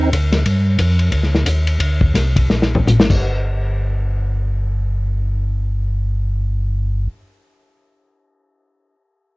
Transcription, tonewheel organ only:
Already playing: D#2
0.13 D2
0.46 G2
0.79 F2
1.12 D2
1.45 D#2
1.79 D2
2.14 C2
2.49 A#1
2.86 A1
3.10 G1

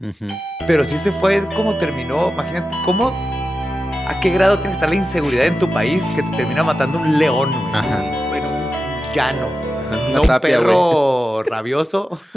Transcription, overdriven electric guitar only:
0.31 G5
0.61 E5
1.52 D5
1.81 E5
2.73 B5
3.01 G5
3.94 F#5
4.24 G5
5.42 E5
6.03 A5
6.34 G5
6.63 A5
7.23 B5
7.53 A5
7.84 F#5
8.74 E5
9.94 D5
10.23 F#5

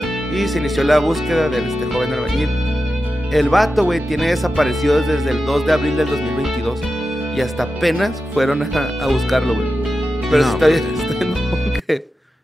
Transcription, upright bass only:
0.02 B1
1.91 A1
2.28 B1
4.17 B1
4.55 C#2
6.45 C#2
6.83 D2
8.71 A1
9.08 B1
10.96 A1
11.35 B1

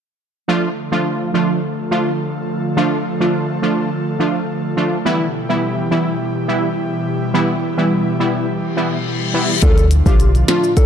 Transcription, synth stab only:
0.48 F3 A3 D4 F4
0.92 F3 A3 D4 F4
1.34 F3 A3 D4 F4
1.91 F3 A3 D4 F4
2.77 F3 A3 D4 F4
3.20 F3 A3 D4 F4
3.62 F3 A3 D4 F4
4.19 F3 A3 D4 F4
4.77 F3 A3 D4 F4
5.05 E3 G3 B3 E4
5.49 E3 G3 B3 E4
5.91 E3 G3 B3 E4
6.48 E3 G3 B3 E4
7.34 E3 G3 B3 E4
7.77 E3 G3 B3 E4
8.20 E3 G3 B3 E4
8.77 E3 G3 B3 E4
9.34 E3 G3 B3 E4
9.62 F3 A3 D4 F4
10.06 F3 A3 D4 F4
10.48 F3 A3 D4 F4

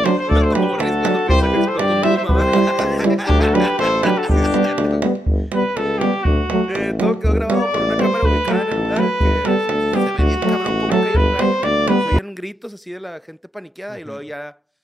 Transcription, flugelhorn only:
0.28 A4
0.42 A4
0.54 G4
0.80 F#4
1.29 G4
1.44 G4
1.67 A4
1.79 G4
2.04 C5
2.17 C5
2.29 G4
3.28 D4
3.41 F#4
3.54 G4
3.80 A4
4.03 G4
4.18 F#4
4.29 D4

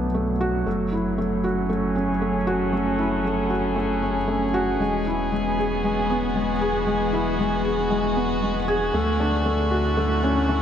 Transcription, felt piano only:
Already playing: A3 B3 D4 F#4
0.14 A3
0.41 F#4
0.66 A3
0.92 E4
1.18 A3
1.44 F#4
1.69 A3
1.95 C#4
2.21 A3
2.47 F#4
2.73 A3
2.99 E4
3.24 A3
3.50 F#4
3.76 A3
4.02 C#4
4.28 A3
4.54 F#4
4.80 G#3
5.06 E4
5.32 G#3
5.58 G#4
5.84 G#3
6.10 B3
6.35 G#3
6.61 G#4
6.87 G#3
7.13 E4
7.39 G#3
7.65 G#4
7.90 G#3
8.16 B3
8.42 G#3
8.68 G#4
8.94 A3
9.20 D4
9.46 A3
9.71 F#4
9.97 A3
10.23 C#4
10.49 A3

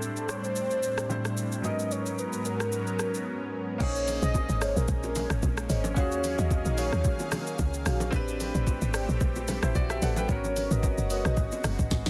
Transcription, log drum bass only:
3.80 A#1
4.22 A#1
4.49 G#1
4.76 A#1
4.88 A#1
5.30 G#1
5.43 A#1
5.70 G#1
5.97 D#2
6.39 D#2
6.66 A#1
6.93 D#2
7.59 C#2
7.86 A#1
8.13 A1
8.55 A1
8.82 G#1
9.09 A1
9.21 A#1
9.63 A1
9.75 A#1
10.02 A1
10.29 G#1
10.71 G#1
10.98 F#1
11.25 A#1
11.37 G#1
11.64 F#1
11.79 G#1
11.91 G#1
12.06 A#1

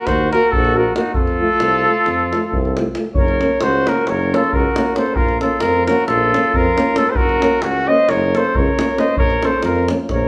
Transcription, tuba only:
0.07 D#2
0.53 A#1
1.15 F2
1.61 C2
2.07 F2
2.52 C2
3.15 F#1
3.62 C#2
4.07 F#1
4.54 C#2
5.14 A#1
5.62 F2
6.09 A#1
6.55 F2
7.16 F#1
7.63 C#2
8.09 F#1
8.56 C#2
9.17 A#1
9.64 F2
10.10 A#1

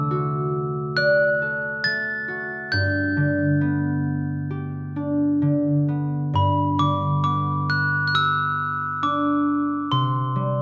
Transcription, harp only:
Already playing: D3 A3 C4 E4
0.11 F#4
0.97 D5
1.42 A4
1.85 A3
2.28 F#4
2.73 G2
3.17 D3
3.61 B3
4.50 G4
4.96 D4
5.42 D3
5.88 B3
6.34 G2
6.78 D3
7.23 B3
8.14 G4
9.03 D4
9.91 C3
10.36 G3

